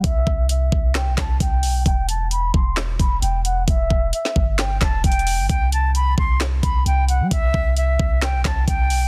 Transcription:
<<
  \new Staff \with { instrumentName = "Flute" } { \time 4/4 \key c \lydian \tempo 4 = 132 e''4 e''4 g''8 a''8 g''4 | g''8 a''8 b''8 c'''8 r8 b''8 g''8 fis''8 | e''4 e''4 g''8 a''8 g''4 | g''8 a''8 b''8 c'''8 r8 b''8 g''8 fis''8 |
e''4 e''4 g''8 a''8 g''4 | }
  \new Staff \with { instrumentName = "808-style bass" } { \clef bass \time 4/4 \key c \lydian c,8 c,4 c,8. b,,16 c,8 c,8 b,,8 | e,,4. e,,4 e,,8 e,,4 | e,,8 e,,8 r8 g,,4 e,,8 e,,8. g,,16 | c,4. c,4 c,8 c,8. g16 |
c,8 c,4 c,8. b,,16 c,8 c,8 b,,8 | }
  \new DrumStaff \with { instrumentName = "Drums" } \drummode { \time 4/4 <hh bd>8 bd8 hh8 bd8 <hc hh sn>8 <hc hh bd sn>8 <hh bd>8 hho8 | <hh bd>8 hh8 hh8 bd8 <hc hh sn>8 <hh bd>8 hh8 hh8 | <hh bd>8 bd8 hh16 sn16 bd8 <hc hh sn>8 <hc hh bd sn>8 \tuplet 3/2 { <hh bd>16 hh16 hh16 hho16 r16 r16 } | <hh bd>8 hh8 hh8 bd8 <hc hh sn>8 <hh bd>8 hh8 hh8 |
<hh bd>8 bd8 hh8 bd8 <hc hh sn>8 <hc hh bd sn>8 <hh bd>8 hho8 | }
>>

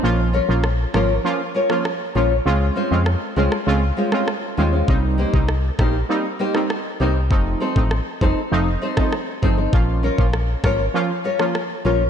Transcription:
<<
  \new Staff \with { instrumentName = "Nylon-string guitar" } { \time 4/4 \key bes \dorian \tempo 4 = 99 r8 <des' f' bes' des''>16 r8. <des' f' bes' des''>16 r8. <des' f' bes' des''>16 r8. <des' f' bes' des''>16 r16 | r8 <aes des' f' c''>16 r8. <aes des' f' c''>16 r8. <aes des' f' c''>16 <aes des' f' c''>16 r8 <aes des' f' c''>16 <aes des' f' c''>16 | r8 <bes ees' g' c''>16 r8. <bes ees' g' c''>16 r8. <bes ees' g' c''>16 r8. <bes ees' g' c''>16 r16 | r8 <c' ees' a' c''>16 r8. <c' ees' a' c''>16 r8. <c' ees' a' c''>16 <c' ees' a' c''>16 r8 <c' ees' a' c''>16 <c' ees' a' c''>16 |
r8 <des' f' bes' des''>16 r8. <des' f' bes' des''>16 r8. <des' f' bes' des''>16 r8. <des' f' bes' des''>16 r16 | }
  \new Staff \with { instrumentName = "Synth stab" } { \time 4/4 \key bes \dorian <f bes des' f'>8. <f bes des' f'>16 r8 <f bes des' f'>16 r16 <f bes des' f'>16 r8 <f bes des' f'>16 r8 <f bes des' f'>16 r16 | <aes c' des' f'>8. <aes c' des' f'>16 r8 <aes c' des' f'>16 r16 <aes c' des' f'>16 r8 <aes c' des' f'>16 r8 <aes c' des' f'>16 r16 | <g bes c' ees'>8. <g bes c' ees'>16 r8 <g bes c' ees'>16 r16 <g bes c' ees'>16 r8 <g bes c' ees'>16 r8 <g bes c' ees'>16 r16 | <f a c' ees'>8. <f a c' ees'>16 r8 <f a c' ees'>16 r16 <f a c' ees'>16 r8 <f a c' ees'>16 r8 <f a c' ees'>16 r16 |
<f bes des' f'>8. <f bes des' f'>16 r8 <f bes des' f'>16 r16 <f bes des' f'>16 r8 <f bes des' f'>16 r8 <f bes des' f'>16 r16 | }
  \new Staff \with { instrumentName = "FM bass" } { \clef bass \time 4/4 \key bes \dorian bes,,8. bes,,8. aes,,8 r4. bes,,8 | des,8 r16 f,8 r16 des,16 r16 des,8 r4 ees,8 | c,8. c,8. bes,,8 r4. c,8 | f,,8 r16 a,,8 r16 f,,16 r16 f,,8 r4 g,,8 |
bes,,8. bes,,8. aes,,8 r4. bes,,8 | }
  \new DrumStaff \with { instrumentName = "Drums" } \drummode { \time 4/4 r4 ss8 ss8 r8. ss16 ss4 | r4 ss8. ss16 r8. ss16 ss4 | bd8. bd16 ss8 <bd ss>8 r8. ss16 ss4 | bd8. bd16 ss8 bd8 r8. <bd ss>16 ss8 bd8 |
bd8. bd16 ss8 <bd ss>8 r8. ss16 ss4 | }
>>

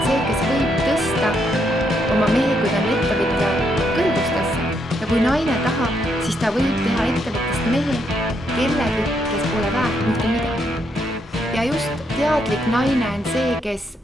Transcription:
<<
  \new Staff \with { instrumentName = "Electric slide guitar" } { \time 4/4 \key e \minor \tempo 4 = 159 a''8 g''8 e''8 e''4 g'8 b'8 a'8 | c''4 c''4 c''4 r8 b'8~ | b'8. b'8. a'8 b'8 e''4 r8 | r1 |
r1 | r1 | r1 | r1 |
r1 | }
  \new Staff \with { instrumentName = "Overdriven electric guitar" } { \clef bass \time 4/4 \key e \minor <e g b e'>8 <e g b e'>8 <e g b e'>8 <e g b e'>8 <e g b e'>8 <e g b e'>8 <e g b e'>8 <a, e a c' e'>8 | <a, e a c' e'>8 <a, e a c' e'>8 <a, e a c' e'>8 <a, e a c' e'>8 <a, e a c' e'>8 <a, e a c' e'>8 <a, e a c' e'>8 <a, e a c' e'>8 | <e g b e'>8 <e g b e'>8 <e g b e'>8 <e g b e'>8 <e g b e'>8 <e g b e'>8 <e g b e'>8 <e g b e'>8 | <e, e>8 e,8 e,8 <a, a>8 e,8 <e, e>4 <a, a>8 |
<e, e>8 e,8 r8 <g, g>4 <e, e>8 e,8 <b, b>8 | <e, e>8 e,8 e,8 <a, a>8 e,8 <e, e>4 <a, a>8 | <d d'>4 <e, e>8 <g, g>8 <e, e>4 <ais, ais>4 | <e, e>8 e,8 <a, a>8 r8 <ais, ais>8 e,8 <d d'>8 e,8 |
<a, a>4 <b, b>4 <a, a>8 e,8 <e e'>4 | }
  \new Staff \with { instrumentName = "Picked electric bass" } { \clef bass \time 4/4 \key e \minor e,,8 e,,8 e,,8 e,,8 e,,8 e,,8 e,,8 a,,8 | a,,4 a,,8 a,,8 a,,8 a,,8 a,,8 a,,8 | e,,8 e,,8 e,,8 e,,8 e,,8 e,,8 e,,8 e,,8 | e,,8 e,,8 e,,8 a,,8 e,,8 e,,4 a,,8 |
e,,8 e,,8 r8 g,,4 e,,8 e,,8 b,,8 | e,,8 e,,8 e,,8 a,,8 e,,8 e,,4 a,,8 | d,4 e,,8 g,,8 e,,4 ais,,4 | e,,8 e,,8 a,,8 r8 ais,,8 e,,8 d,8 e,,8 |
a,,4 b,,4 a,,8 e,,8 e,4 | }
  \new DrumStaff \with { instrumentName = "Drums" } \drummode { \time 4/4 <cymc bd sn>8. bd16 <cymc sn>8 bd8 <cymc bd sn>4 <cymc sn>8 <cymc bd>8 | <cymc sn>8. bd16 <cymc sn>8 bd8 <cymc bd sn>4 <cymc sn>4 | <cymc bd sn>8. bd16 <cymc sn>8 bd8 <cymc bd sn>4 <cymc sn>4 | <bd cymr>8 cymr8 <cymr sn>8 <bd cymr>8 <bd cymr>8 cymr8 <cymr sn>8 <bd cymr>8 |
<bd cymr>8 cymr8 <cymr sn>8 <bd cymr>8 cymr8 <bd cymr>8 <cymr sn>8 <bd cymr>8 | <cymc bd>8 cymr8 <cymr sn>8 <bd cymr>8 <bd cymr>8 cymr8 <cymr sn>8 <bd cymr>8 | <bd cymr>8 cymr8 <cymr sn>8 <bd cymr>8 sn8 tommh8 toml8 tomfh8 | <cymc bd sn>8 bd8 <hho sn>4 <hho bd sn>4 <hho sn>4 |
<hho bd sn>8 bd8 <hho sn>4 <hho bd sn>4 <hho sn>4 | }
>>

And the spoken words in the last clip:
see, kes võib tõsta oma mehe, kui ta on ettevõtja, kõrgustesse ja kui naine tahab, siis ta võib teha ettevõttest mehe kellegi, kes pole väärt mitte midagi ja just teadlik naine on see, kes